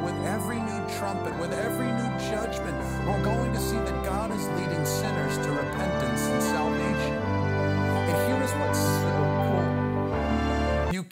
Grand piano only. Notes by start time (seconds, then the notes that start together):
Already playing: G2
0.00 D3
0.18 F4
0.38 A4
0.58 G5
0.77 F5
0.96 A4
1.13 F4
1.31 C2
1.49 G2
1.68 E4
1.86 C5
2.05 G5
2.23 E5
2.41 C5
2.61 E4
2.79 C2
2.99 G2
3.17 E4
3.37 C5
3.56 G5
3.75 E5
3.93 C5
4.11 E4
4.30 G2
4.49 D3
4.67 D4
4.85 B4
5.04 G5
5.20 D5
5.38 B4
5.56 D4
5.74 D2
5.92 A2
6.11 D4
6.29 C5
6.47 A5
6.66 D5
6.85 C5
7.04 D4
7.24 G2
7.41 D3
7.59 D4
7.78 B4
7.96 G5
8.14 D5
8.32 B4
8.51 D4
8.69 G2
8.87 D3
9.04 D4
9.21 B4
9.39 G5
9.57 D5
9.76 B4
9.96 D4
10.13 D2
10.30 A2
10.49 D4
10.67 C5
10.86 A5